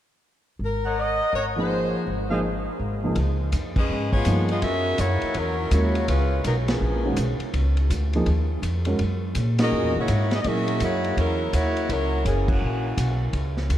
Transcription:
0.59 G#1
0.64 A#4
0.84 A#4 C#5 D#5 F#5
1.00 D#5
1.33 G#1 A#4 C#5 D#5 F#5
1.56 F3 A#3 D#4 G#4 C5
2.07 G#1
2.30 F3 A#3 D#4 G#4 C5 D#5 F5
2.79 G#1
3.03 C#2 F3 A#3 D#4 G#4
3.16 C#2, kick, ride
3.52 F2, kick, hi-hat pedal, ride
3.76 C#4 G#4 B4 D#5, kick, crash
3.89 G#2
4.12 B3 F4 G#4 C#5, kick
4.25 G2 F3 A#3 D#4 G#4, kick, hi-hat pedal, ride
4.49 B3 F4 G#4 D#5, ride
4.61 F#2 C#4 F#4 A#4 E5, kick, ride
4.98 F#2 A#3 E4 F#4 C#5, kick, hi-hat pedal, ride
5.21 muted upright bass stroke, ride
5.34 E2 F#3 C#4 E4 A#4, kick, ride
5.71 D#2 G#3 A#3 C#4 E4 F#4 A#4 C#5, kick, hi-hat pedal, ride
5.95 ride
6.08 C#2 G#3 C#4 F4 B4, kick, ride
6.44 B1 F#3 B3 D#4 A#4, kick, hi-hat pedal, ride
6.68 F3 B3 C#4 G#4, snare, ride
6.80 A#1
7.05 D#3 G#3 C#4 F#4
7.16 B1, kick, hi-hat pedal, ride
7.39 muted upright bass stroke, ride
7.54 C#2, kick, ride
7.77 ride
7.90 D2, kick, hi-hat pedal, ride
8.13 F3 A#3 D#4 G#4, ride
8.26 D#2, kick, ride
8.62 F2, kick, hi-hat pedal, ride
8.85 G#3 C#4 F#4 A#4, ride
8.99 F#2, kick, ride
9.35 A#2, kick, hi-hat pedal, ride
9.59 A#2 D#4 G#4 A#4 D#5, snare, ride
9.63 C#4 F#4 A#4
9.72 F#2
9.84 E2
9.96 C#2 E4 F#4 C#5
10.00 A#3
10.08 G#2, kick, hi-hat pedal, ride
10.31 B3 E4 G#4, snare, ride
10.36 D#5
10.41 A#2 F#3 D#5, kick, ride
10.46 A#3 C#4 E4 F#4 G#4 A#4 E5
10.68 ride
10.80 F#2 A#3 E4 F#4 C#5, kick, hi-hat pedal, ride
11.04 ride
11.17 E2 F#3 C#4 E4 A#4, kick, ride
11.53 D#2 A#3 E4 F#4 C#5, kick, hi-hat pedal, ride
11.77 ride
11.89 C#2 F#3 C#4 E4 A#4, kick, ride
12.25 F#1 E3 A#3 C#4 G#4, kick, hi-hat pedal, ride
12.48 E3 A#3 C#4 F#4, kick, crash
12.61 A#1
12.97 B1, kick, hi-hat pedal, ride
13.33 C#2, kick, ride
13.57 snare
13.70 D#2, kick, hi-hat pedal, ride

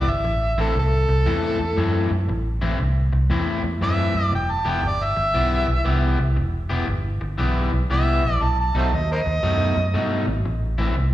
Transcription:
Already playing: D5
0.06 G1 E5, muted clean electric guitar stroke
0.24 A1, muted clean electric guitar stroke
0.58 A1 A2 E3 C4 E4 A4
0.75 C2, muted clean electric guitar stroke
0.79 A4
1.09 C2, muted clean electric guitar stroke
1.26 E2 A2 E3 C4 E4
1.60 E2, muted clean electric guitar stroke
1.76 F#2 A2 E3 C4 E4
2.11 F#2, muted clean electric guitar stroke
2.28 A1, muted clean electric guitar stroke
2.61 A1 A2 E3 C4 E4
2.79 C2, muted clean electric guitar stroke
3.13 C2, muted clean electric guitar stroke
3.30 E2 A2 E3 C4 E4
3.64 E2, muted clean electric guitar stroke
3.81 F#2 A2 E3 C4 E4 E5
4.15 F#2, muted clean electric guitar stroke
4.31 E1 G5, muted clean electric guitar stroke
4.51 A5
4.65 E1 E3 B3 E4 G4
4.70 G5
4.83 G1, muted clean electric guitar stroke
4.88 D5
5.04 E5
5.17 G1, muted clean electric guitar stroke
5.34 B1 E3 B3 E4 G4
5.68 B1, muted clean electric guitar stroke
5.85 C2 E3 B3 E4 G4
6.19 C2, muted clean electric guitar stroke
6.36 E1, muted clean electric guitar stroke
6.69 E1 E3 B3 E4 G4
6.87 G1, muted clean electric guitar stroke
7.21 G1, muted clean electric guitar stroke
7.38 B1 E3 B3 E4 G4
7.72 B1, muted clean electric guitar stroke
7.90 C2 E3 B3 E4 G4 E5
8.24 A#1, muted clean electric guitar stroke
8.35 D5
8.41 B1 A5, muted clean electric guitar stroke
8.61 A5
8.75 B1 B2 F#3 A3 D#4 C5 E5 A5
8.93 D#2 D#5, muted clean electric guitar stroke
9.12 A#4 C5 D#5
9.26 D#2, muted clean electric guitar stroke
9.43 F#2 B2 F#3 A3 D#4
9.77 F#2, muted clean electric guitar stroke
9.94 G2 B2 F#3 A3 D#4
10.27 G#1, muted clean electric guitar stroke
10.44 A1, muted clean electric guitar stroke
10.78 A1 A2 E3 C4 E4
10.96 C2, muted clean electric guitar stroke

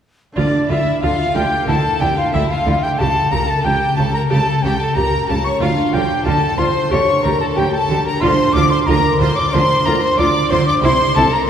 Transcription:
0.32 D2 D3 A3 D4 F4 D5
0.37 D3
0.69 D2 D3 E4 F4 E5
1.02 D2 D3 F4 F5
1.34 D2 D3 F4 G4 G5
1.63 A#3 E4 G4
1.67 D2 D3 E4 A4 A5
2.00 D2 D3 E4 G4 G5
2.17 F4 F5
2.32 D2 D3 E4 E5
2.49 F4 F5
2.66 D2 D3 E4
2.83 G4 G5
2.95 A3 E4 G4
2.99 C#2 C#3 G4 A4 A5
3.31 C#2 C#3 G4 A#4 A#5
3.48 A4 A5
3.64 C#2 C#3 G4 G5
3.97 C#2 C#3 G4 A4 A5
4.13 A#4 A#5
4.29 C#2 C#3 G4 A4 A5
4.62 C#2 C#3 G4 G5
4.79 A4 A5
4.95 C#2 C#3 G4 A#4 A#5
5.28 C#2 C#3 G4 A4 A5
5.45 C#5 C#6
5.57 D2 A3 D4 F4
5.61 D3 F4 F5
5.93 D2 D3 F4 G4 G5
6.26 D2 D3 F4 A4 A5
6.58 D2 D3 F4 C5 C6
6.88 D2 D3 A3 E4 G4 C#5 C#6
6.93 D3
7.24 D2 D3 G4 A#4 A#5
7.40 A4 A5
7.56 D2 D3 G4 G5
7.72 A4 A5
7.89 D2 D3 G4
8.04 A#4 A#5
8.18 A3 D4 F4 C5 C6
8.22 D2 D3 C6
8.53 D2 D3 F4 D5 D6
8.70 C5 C6
8.86 D2 D3 F4 A#4 A#5
9.19 D2 D3 F4 C5 C6
9.36 D5 D6
9.52 D2 D3 F4 C5 C6
9.85 D2 D3 F4 A#4 A#5
10.02 C5 C6
10.18 D2 D3 F4 D5 D6
10.50 D2 D3 F4 C5 C6
10.66 D5 D6
10.78 C4 E4 G4
10.82 C2 C3 E4 C5 C6
11.15 C2 C3 E4 A4 A5
11.32 A#4 A#5

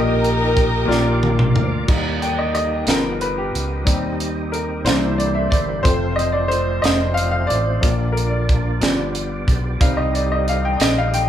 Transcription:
Already playing: A#1 A#2 A#3 D#4 G4 A#4 D#5 G5 D#6
0.24 closed hi-hat
0.57 kick, closed hi-hat
0.85 A#1 A#2 A#3 F4 A#4 D5 F5 D6
0.91 snare
1.23 high tom
1.39 mid tom
1.55 D2, mid tom
1.86 D#2 G3 A#3 D#4 G4 D#5, kick, crash
2.22 G5, closed hi-hat
2.39 D#5
2.55 D#5, closed hi-hat
2.85 G1 F3 B3 D#4 F4 G4 A#4, snare, closed hi-hat
3.21 B4, closed hi-hat
3.38 G4
3.54 C#2, closed hi-hat
3.85 D#2 G3 C4 D#4, kick, closed hi-hat
4.20 closed hi-hat
4.52 A#4, closed hi-hat
4.84 C2 E3 A#3 D4 E4 G4 C5, snare, closed hi-hat
5.18 D5, closed hi-hat
5.35 E5
5.50 G1 D5, kick, closed hi-hat
5.83 F1 F3 A3 C4 F4 C5, kick, closed hi-hat
6.16 D#5, closed hi-hat
6.32 D5
6.48 C5, closed hi-hat
6.82 F1 D#5, snare, closed hi-hat
7.14 F5, closed hi-hat
7.31 F5
7.47 A1 D5, closed hi-hat
7.81 A#1 F3 A#3 D4 D5, kick, closed hi-hat
8.12 A#4
8.17 closed hi-hat
8.29 D5
8.49 kick, closed hi-hat
8.81 G1 F3 B3 D4 G4, snare, closed hi-hat
9.15 closed hi-hat
9.48 B1, kick, closed hi-hat
9.79 C2 G3 C4 D#4 D#5 F5, kick, closed hi-hat
9.97 D#5
10.15 D5, closed hi-hat
10.32 D#5
10.48 F5, closed hi-hat
10.65 G5
10.80 A#1 D#5, snare, closed hi-hat
10.98 F5
11.14 G5, closed hi-hat

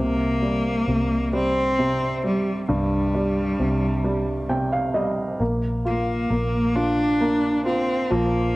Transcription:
Already playing: C2 C3
0.00 A#3
0.42 G3
0.87 C2 C3
1.33 G3 C4
1.79 C3
2.24 G3
2.68 C2 G2 G3
3.15 G3
3.60 C2 C3
4.04 G3
4.49 C3 G5
4.72 F5
4.94 G3 D#5
5.40 A#1 A#3
5.85 A#3 F4
6.30 A#1 A#3
6.75 D4 F4
7.21 A#3
7.65 C4 F4
8.11 A#1 F3 A#3

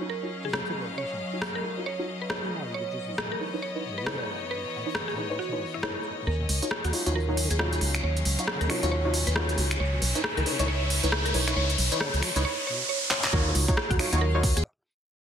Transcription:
Already playing: F#3 C#4 D#5 F5
0.01 D#4 F4 F#4 C#5
0.10 A#4
0.23 D#4 F4 F#4 C#5
0.45 G#4
0.53 D#4 F4 F#4 C#5, cross-stick
0.98 C#5
1.33 D#4 F4 F#4 C#5
1.42 cross-stick
1.55 A#4
1.64 D#4 F4 F#4 C#5
1.77 D#4 F4 F#4 C#5
1.86 C#5
1.99 D#4 F4 F#4 C#5
2.22 B4
2.30 D#4 F4 F#4 C#5, cross-stick
2.74 B3 C#5
3.09 E3 D#4 E4 B4 C#5
3.18 cross-stick
3.30 A#4 C#5
3.40 D#4 E4 B4 C#5
3.54 D#4 E4 B4 C#5
3.62 C#5
3.76 D#4 E4 B4 C#5
3.98 B4
4.06 D#4 E4 B4 C#5, cross-stick
4.51 B4
4.86 D#4 E4 B4 C#5
4.95 cross-stick
5.08 G#4
5.17 D#4 E4 B4 C#5
5.30 D#4 E4 B4 C#5
5.39 F#4
5.52 D#4 E4 B4 C#5
5.74 E4
5.83 D#4 E4 B4 C#5, cross-stick
6.27 D#2 C#4 A#4, riser
6.49 C#2, open hi-hat
6.60 F#3 D#4 F4 F#4 C#5, closed hi-hat
6.71 cross-stick
6.82 D#2 F#4 F5, closed hi-hat
6.93 D#4 F4 F#4 C#5, open hi-hat
7.06 D#2 D#4 F4 F#4 C#5, closed hi-hat
7.15 A#4
7.29 D#4 F4 F#4 C#5
7.37 open hi-hat
7.51 D#2 G#4, closed hi-hat
7.59 D#4 F4 F#4 C#5, cross-stick
7.73 closed hi-hat
7.81 C#2, open hi-hat
7.95 finger snap, closed hi-hat
8.04 D#2 C#5
8.17 closed hi-hat
8.25 C#2, open hi-hat
8.39 D#4 F4 F#4 C#5, closed hi-hat
8.48 cross-stick
8.61 D#2 A#4, closed hi-hat
8.70 D#4 F4 F#4 C#5, finger snap, open hi-hat
8.83 D#2 D#4 F4 F#4 C#5, closed hi-hat
8.92 C#5
9.05 D#4 F4 F#4 C#5
9.14 open hi-hat
9.27 D#2 B4, closed hi-hat
9.36 D#4 F4 F#4 C#5, cross-stick
9.49 closed hi-hat
9.58 C#2, open hi-hat
9.71 finger snap, closed hi-hat
9.80 C#2 C#5
10.01 B1 B4, open hi-hat
10.09 E5
10.15 D#4 E4 B4 C#5, closed hi-hat
10.24 cross-stick
10.37 C#2 A#4, closed hi-hat
10.46 D#4 E4 B4 C#5, open hi-hat
10.59 C#2 D#4 E4 B4 C#5, closed hi-hat
10.68 C#5
10.90 open hi-hat
11.03 C#2 D#4 E4 B4 C#5, closed hi-hat
11.12 cross-stick
11.26 A#4, closed hi-hat
11.34 B1 D#4 E4 B4 C#5, open hi-hat
11.48 D#4 E4 B4 C#5, finger snap, closed hi-hat
11.56 C#2 C#5
11.70 closed hi-hat
11.78 B1, open hi-hat
11.92 D#4 E4 B4 C#5, closed hi-hat
12.01 C#5, cross-stick
12.14 C#2, closed hi-hat
12.23 finger snap, open hi-hat
12.36 C#2 D#4 E4 B4 C#5, closed hi-hat
12.45 C#5
12.67 C#5
12.89 C#5
13.11 C#5, clap
13.24 clap
13.33 D#2 D#4 F4 F#4 A#4 C#5, kick
13.55 C#2, open hi-hat
13.64 F#3 F5
13.68 D#4 F4 F#4 C#5, kick, closed hi-hat
13.77 cross-stick
13.90 D#2 F#4, kick, closed hi-hat
13.99 D#4 F4 F#4 C#5 D#5, finger snap, open hi-hat
14.13 D#2 D#4 F4 F#4 C#5, closed hi-hat
14.21 A#4
14.35 D#4 F4 F#4 C#5
14.43 kick, open hi-hat
14.57 D#2 G#4, closed hi-hat

